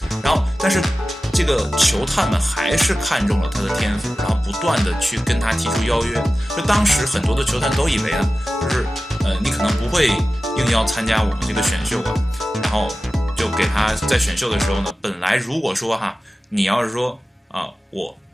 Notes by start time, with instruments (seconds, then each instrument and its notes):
Already playing: string section E6
0.00 analog synth bass E1, snare, closed hi-hat
0.10 analog synth bass A2, closed hi-hat, open hi-hat, shaker
0.25 analog synth bass E1, fm electric piano C#4 G#4 A4 E5, snare, closed hi-hat, shaker
0.35 kick, closed hi-hat, shaker
0.60 fm electric piano C#4 G#4 A4 C#5, closed hi-hat, open hi-hat, shaker
0.74 analog synth bass E2, closed hi-hat, shaker
0.84 kick, snare, clap, closed hi-hat, shaker
0.99 fm electric piano C#4 G#4 A4 F#5
1.08 snare, closed hi-hat, open hi-hat, shaker
1.23 analog synth bass A1, snare, closed hi-hat, shaker
1.34 fm electric piano D4 F4 A4 E5, kick, closed hi-hat, shaker
1.48 high woodblock
1.58 analog synth bass D2, closed hi-hat, open hi-hat, high woodblock, shaker
1.73 fm electric piano D4 F4 A4 E5, closed hi-hat, shaker
1.82 kick, snare, clap, closed hi-hat, shaker
1.97 analog synth bass A1, closed hi-hat
2.07 analog synth bass D1, closed hi-hat, open hi-hat, shaker
2.22 analog synth bass A1, fm electric piano D4 F4 A4 E5, closed hi-hat, shaker
2.32 kick, closed hi-hat, shaker
2.47 snare
2.56 fm electric piano D4 F4 A4 D5, closed hi-hat, open hi-hat, shaker
2.71 analog synth bass A1, closed hi-hat, shaker
2.81 kick, snare, clap, closed hi-hat, shaker
2.96 fm electric piano D4 F4 A4 F5
3.05 closed hi-hat, open hi-hat, shaker
3.20 analog synth bass B1, closed hi-hat, shaker
3.30 fm electric piano D4 A4 B4 F#5, kick, closed hi-hat, shaker
3.45 high woodblock
3.55 analog synth bass B1, closed hi-hat, open hi-hat, high woodblock, shaker
3.69 fm electric piano D4 A4 B4 F#5, clap, closed hi-hat, shaker
3.79 kick, snare, clap, closed hi-hat, shaker
3.94 analog synth bass A1, snare, closed hi-hat
4.04 analog synth bass B2, closed hi-hat, open hi-hat, shaker
4.18 analog synth bass A1, fm electric piano D4 A4 B4 F#5, snare, closed hi-hat, shaker
4.28 kick, closed hi-hat, shaker
4.53 fm electric piano D4 A4 B4 E5, closed hi-hat, open hi-hat, shaker
4.68 analog synth bass A2, closed hi-hat, shaker
4.78 kick, snare, clap, closed hi-hat, shaker
4.92 fm electric piano D4 A4 B4 G#5
5.02 closed hi-hat, open hi-hat, shaker
5.17 analog synth bass B1, closed hi-hat, shaker
5.27 fm electric piano D4 G#4 B4 E5, kick, closed hi-hat, shaker
5.41 high woodblock
5.52 analog synth bass E2, closed hi-hat, open hi-hat, high woodblock, shaker
5.66 fm electric piano D4 G#4 B4 E5, closed hi-hat, shaker
5.75 kick, snare, clap, closed hi-hat, shaker
5.91 analog synth bass D2, closed hi-hat
6.01 analog synth bass E1, closed hi-hat, open hi-hat, shaker
6.15 analog synth bass D2, fm electric piano D4 G#4 B4 E5, closed hi-hat, shaker
6.25 kick, closed hi-hat, shaker
6.39 snare
6.49 fm electric piano D4 G#4 B4 D5, closed hi-hat, open hi-hat, shaker
6.64 analog synth bass B1, kick, closed hi-hat, shaker
6.74 analog synth bass G#2, kick, snare, clap, closed hi-hat, shaker
6.89 analog synth bass D2, fm electric piano D4 G#4 B4 F#5
6.99 closed hi-hat, open hi-hat, shaker
7.14 analog synth bass E2, closed hi-hat, shaker
7.23 fm electric piano C#4 G#4 A4 E5, kick, closed hi-hat, shaker
7.38 high woodblock
7.48 analog synth bass A1, closed hi-hat, open hi-hat, high woodblock, shaker
7.62 fm electric piano C#4 G#4 A4 E5, clap, closed hi-hat, shaker
7.73 kick, snare, clap, closed hi-hat, shaker
7.87 analog synth bass E1, snare, closed hi-hat
7.97 analog synth bass A2, closed hi-hat, open hi-hat, shaker
8.12 analog synth bass E1, fm electric piano C#4 G#4 A4 E5, snare, closed hi-hat, shaker
8.22 kick, closed hi-hat, shaker
8.46 fm electric piano C#4 G#4 A4 C#5, closed hi-hat, open hi-hat, shaker
8.61 analog synth bass E2, closed hi-hat, shaker
8.71 kick, snare, clap, closed hi-hat, shaker
8.86 fm electric piano C#4 G#4 A4 F#5
8.96 snare, closed hi-hat, open hi-hat, shaker
9.10 analog synth bass A1, snare, closed hi-hat, shaker
9.20 fm electric piano D4 F4 A4 E5, kick, closed hi-hat, shaker
9.35 high woodblock
9.45 analog synth bass D2, closed hi-hat, open hi-hat, high woodblock, shaker
9.60 fm electric piano D4 F4 A4 E5, closed hi-hat, shaker
9.69 kick, snare, clap, closed hi-hat, shaker
9.84 analog synth bass A1, closed hi-hat
9.94 analog synth bass D1, closed hi-hat, open hi-hat, shaker
10.09 analog synth bass A1, fm electric piano D4 F4 A4 E5, closed hi-hat, shaker
10.19 kick, closed hi-hat, shaker
10.33 snare
10.43 fm electric piano D4 F4 A4 D5, closed hi-hat, open hi-hat, shaker
10.58 analog synth bass A1, closed hi-hat, shaker
10.68 kick, snare, clap, closed hi-hat, shaker
10.82 fm electric piano D4 F4 A4 F5
10.92 closed hi-hat, open hi-hat, shaker
11.07 analog synth bass B1, closed hi-hat, shaker
11.17 fm electric piano D4 A4 B4 F#5, kick, closed hi-hat, shaker
11.32 high woodblock
11.42 analog synth bass B1, closed hi-hat, open hi-hat, high woodblock, shaker
11.56 fm electric piano D4 A4 B4 F#5, clap, closed hi-hat, shaker
11.66 kick, snare, clap, closed hi-hat, shaker
11.81 analog synth bass A1, snare, closed hi-hat
11.91 analog synth bass B2, closed hi-hat, open hi-hat, shaker
12.05 analog synth bass A1, fm electric piano D4 A4 B4 F#5, snare, closed hi-hat, shaker
12.16 kick, closed hi-hat, shaker
12.40 fm electric piano D4 A4 B4 E5, closed hi-hat, open hi-hat, shaker
12.55 analog synth bass A2, closed hi-hat, shaker
12.64 kick, snare, clap, closed hi-hat, shaker
12.79 fm electric piano D4 A4 B4 G#5
12.89 closed hi-hat, open hi-hat, shaker
13.04 analog synth bass B1, closed hi-hat, shaker
13.14 fm electric piano D4 G#4 B4 E5, kick, closed hi-hat, shaker
13.28 high woodblock
13.38 analog synth bass E2, snare, closed hi-hat, open hi-hat, high woodblock, shaker
13.53 fm electric piano D4 G#4 B4 E5, closed hi-hat, shaker
13.63 kick, clap, closed hi-hat, shaker
13.77 analog synth bass D2, snare, closed hi-hat
13.88 analog synth bass E1, open hi-hat, shaker
14.02 analog synth bass D2, fm electric piano D4 G#4 B4 E5, closed hi-hat, shaker
14.12 kick, snare, closed hi-hat, shaker
14.26 snare, closed hi-hat, open hi-hat
14.36 closed hi-hat, open hi-hat, shaker
14.51 analog synth bass B1, fm electric piano D4 G#4 B4 E5, kick, closed hi-hat, shaker
14.61 fm electric piano D4 G#4 B4 D5, kick, clap, closed hi-hat, shaker
14.76 clap
14.86 fm electric piano D4 G#4 B4 G#5, closed hi-hat, open hi-hat, shaker